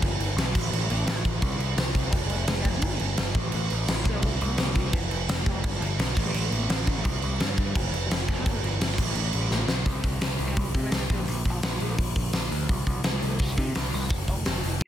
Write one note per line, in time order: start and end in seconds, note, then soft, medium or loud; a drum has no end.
0.02 0.18 G1 medium
0.02 kick loud
0.02 crash medium
0.19 0.35 G1 medium
0.19 crash medium
0.36 0.52 B1 loud
0.36 snare loud
0.36 crash medium
0.55 0.71 A1 loud
0.55 kick loud
0.55 crash loud
0.72 0.88 A1 medium
0.72 crash medium
0.90 1.06 A1 loud
0.90 crash medium
1.07 1.23 A1 loud
1.07 snare loud
1.07 crash medium
1.25 1.41 A1 medium
1.25 kick medium
1.25 crash medium
1.42 1.58 C2 loud
1.42 kick loud
1.42 crash medium
1.58 1.75 C2 medium
1.58 crash medium
1.77 2.09 C2 medium
1.77 snare loud
1.77 crash medium
1.95 kick medium
1.95 crash medium
2.12 2.28 F1 medium
2.12 kick loud
2.12 crash medium
2.30 2.46 F1 medium
2.30 crash medium
2.47 2.63 F1 medium
2.47 snare loud
2.47 crash loud
2.65 2.81 F1 medium
2.65 kick loud
2.65 crash medium
2.82 2.98 G1 loud
2.82 kick loud
2.82 crash medium
3.00 3.16 G1 medium
3.00 crash medium
3.17 3.34 G1 loud
3.17 snare loud
3.17 crash medium
3.35 3.51 A1 medium
3.35 kick loud
3.35 crash medium
3.52 3.69 A1 medium
3.52 crash medium
3.70 3.87 A1 medium
3.70 crash medium
3.88 4.04 A1 medium
3.88 snare loud
3.88 crash medium
4.05 4.23 B1 medium
4.05 kick medium
4.05 crash medium
4.22 4.39 C2 medium
4.22 kick loud
4.22 crash medium
4.41 4.57 C2 medium
4.41 crash medium
4.58 4.90 C2 medium
4.58 snare loud
4.58 crash medium
4.75 kick medium
4.75 crash medium
4.93 5.09 F1 medium
4.93 kick loud
4.93 crash medium
5.11 5.27 F1 medium
5.11 crash medium
5.29 5.44 F1 loud
5.29 snare loud
5.29 crash medium
5.46 5.62 F1 loud
5.46 kick loud
5.46 crash medium
5.64 5.79 G1 loud
5.64 kick loud
5.64 crash medium
5.80 5.97 G1 medium
5.80 crash medium
5.99 6.15 B1 medium
5.99 snare loud
5.99 crash loud
6.17 6.33 A1 medium
6.17 kick loud
6.17 crash loud
6.34 6.50 A1 medium
6.34 crash medium
6.51 6.67 A1 medium
6.51 crash medium
6.69 6.85 A1 loud
6.69 snare loud
6.69 crash medium
6.87 7.03 A1 medium
6.87 kick loud
6.87 crash medium
7.05 7.21 C2 medium
7.05 kick loud
7.05 crash medium
7.22 7.38 C2 medium
7.22 crash medium
7.40 7.72 G2 medium
7.40 snare loud
7.40 crash medium
7.58 kick medium
7.58 crash medium
7.75 7.91 F1 loud
7.75 kick loud
7.75 crash medium
7.93 8.08 F1 medium
7.93 crash medium
8.10 8.26 F1 loud
8.10 snare loud
8.10 crash medium
8.28 8.44 F1 loud
8.28 kick medium
8.28 crash medium
8.46 8.62 G1 loud
8.46 kick loud
8.46 crash medium
8.63 8.79 G1 medium
8.63 crash medium
8.80 8.96 G1 medium
8.80 snare loud
8.80 crash medium
8.98 9.14 A1 medium
8.98 kick loud
8.98 crash loud
9.15 9.31 A1 loud
9.15 crash medium
9.33 9.50 A1 medium
9.33 crash medium
9.51 9.67 A1 loud
9.51 snare medium
9.68 9.84 B1 medium
9.68 snare loud
9.86 10.01 C2 medium
9.86 kick medium
9.86 open hi-hat medium
10.04 10.19 C2 medium
10.04 kick medium
10.04 open hi-hat soft
10.21 10.36 C2 medium
10.21 snare loud
10.21 open hi-hat medium
10.39 10.54 C2 medium
10.39 open hi-hat medium
10.57 10.72 C2 medium
10.57 kick loud
10.57 open hi-hat medium
10.75 10.89 C3 medium
10.75 kick medium
10.75 open hi-hat medium
10.91 11.06 C2 medium
10.91 snare loud
10.91 open hi-hat medium
11.10 11.25 A#1 medium
11.10 kick loud
11.10 open hi-hat medium
11.27 11.42 A#1 medium
11.27 open hi-hat medium
11.45 11.60 A#1 medium
11.45 kick medium
11.45 open hi-hat medium
11.63 11.78 A#1 medium
11.63 snare loud
11.63 open hi-hat medium
11.80 11.96 A#1 medium
11.80 open hi-hat medium
11.98 12.13 A#1 medium
11.98 kick loud
11.98 open hi-hat medium
12.15 12.31 A#1 medium
12.15 kick medium
12.15 open hi-hat medium
12.33 12.48 A#1 medium
12.33 snare loud
12.33 open hi-hat medium
12.51 12.66 D2 medium
12.51 open hi-hat medium
12.69 12.84 C2 medium
12.69 kick loud
12.69 open hi-hat medium
12.87 13.01 C2 medium
12.87 kick medium
12.87 open hi-hat soft
13.04 13.20 C2 medium
13.04 snare loud
13.04 open hi-hat medium
13.22 13.37 C2 medium
13.22 open hi-hat medium
13.39 13.54 C2 medium
13.39 kick loud
13.39 open hi-hat medium
13.58 13.72 C3 medium
13.58 kick medium
13.58 open hi-hat medium
13.75 13.90 C2 medium
13.75 snare loud
13.75 open hi-hat medium
13.93 14.08 C2 medium
13.93 open hi-hat medium
14.10 14.25 F1 medium
14.10 kick loud
14.10 open hi-hat medium
14.28 14.42 F1 medium
14.28 kick medium
14.28 open hi-hat medium
14.46 14.61 F1 medium
14.46 snare loud
14.46 open hi-hat medium
14.64 14.78 F1 medium
14.64 open hi-hat medium